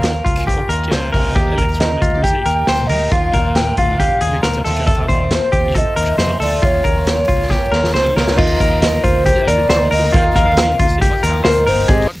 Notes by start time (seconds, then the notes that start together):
Already playing: D#2 A#3 C#4 F4 A#4 F5
0.03 snare, closed hi-hat
0.24 C#2 F4, kick, closed hi-hat
0.36 A#3 C#4 F4
0.47 G4, kick, closed hi-hat
0.69 D#2 D#3 A#3 C#4 F4 A#4, closed hi-hat
0.91 C#2 C5, snare, closed hi-hat
1.12 C#2 D#3 A#3 C#4 F4 A#4, kick, open hi-hat
1.35 D#2 D#3 A#3 D#4 G4, kick, closed hi-hat
1.57 D#2 A#4, kick, closed hi-hat
1.69 A#3 D#4 G4
1.80 D#5, snare, closed hi-hat
2.02 D2 F4, kick, closed hi-hat
2.14 A#3 D#4 G4
2.23 G4 G5, kick, closed hi-hat
2.46 D#2 D#3 A#3 D#4 G4 A#4, closed hi-hat
2.55 G5
2.67 D2 C5, snare, closed hi-hat
2.87 D2 D#3 A#3 A#4 D#5, open hi-hat
2.91 D#4 G4
3.11 D#2 D#3 A#3 D4 F4 F5, kick, closed hi-hat
3.33 D#2 A#4, kick, closed hi-hat
3.45 A#3 D4 F4
3.55 G5, snare, closed hi-hat
3.77 D2 F4 F5, kick, closed hi-hat
3.90 A#3 D4 F4
4.00 G4, kick, closed hi-hat
4.21 D#2 D#3 A#3 D4 F4 G#4, closed hi-hat
4.43 D2 A#4, snare, closed hi-hat
4.65 D#2 D#3 A3 C4 F4 A4, open hi-hat
4.87 D#3 A3 C4 F4 A4, kick, closed hi-hat
5.08 D#2 C5, kick, closed hi-hat
5.21 A3 C4 F4
5.31 C5, snare, closed hi-hat
5.52 D#2 G4, kick, closed hi-hat
5.64 A3 C4 F4
5.74 A4 D#5, kick, closed hi-hat
5.96 D#2 D#3 A3 C4 F4 A#4, closed hi-hat
6.18 F2 C5, snare, closed hi-hat
6.40 D2 D#3 A3 C4 F4 A4 D5, open hi-hat
6.62 D#2 D#3 A#3 C#4 F4 C#5, kick, closed hi-hat
6.66 F4
6.84 D#2 A#4, kick, closed hi-hat
6.96 A#3 C#4 F4
7.07 snare, closed hi-hat
7.28 C#2 F4, kick, closed hi-hat
7.41 A#3 C#4 F4
7.50 G4, kick, snare
7.72 D#2 D#3 A#3 C#4 A#4, snare
7.76 F4
7.84 snare
7.94 C#2 C5, snare
8.16 C#2 D#3 A#3 C#4 F4 A#4 C#5, snare
8.27 snare
8.37 D#2 D#3 A#3 D#4 F4 D#5, kick, crash
8.60 D#2 A#4, kick, closed hi-hat
8.70 A#3 D#4 F4
8.82 D#5, snare, closed hi-hat
9.03 D2 F4 C5, kick, closed hi-hat
9.26 G4, kick, closed hi-hat
9.47 D#2 D#3 A#3 D#4 F4 A#4 D5, closed hi-hat
9.69 D2 D#3 A#3 D#4 F4 C5, snare, closed hi-hat
9.91 D2 D#3 A#3 D#4 F4 A#4 D#5, open hi-hat
10.13 D#2 D#3 A#3 D#4 F4 F5, kick, closed hi-hat
10.35 D#2 A#4 F5, kick, closed hi-hat
10.48 A#3 D#4 F4
10.57 snare, closed hi-hat
10.79 D2 F4, kick, closed hi-hat
11.02 G4, kick, closed hi-hat
11.23 D#2 D#3 A#3 D#4 F4 A#4, closed hi-hat
11.44 D2 D#3 A#3 D#4 F4 A#4 C5, snare, closed hi-hat
11.67 G1 D#3 A#3 D#4 F4 A#4 C5, open hi-hat
11.88 G#1 G#3 C4 D#4 G4 G#4 D#5, kick, closed hi-hat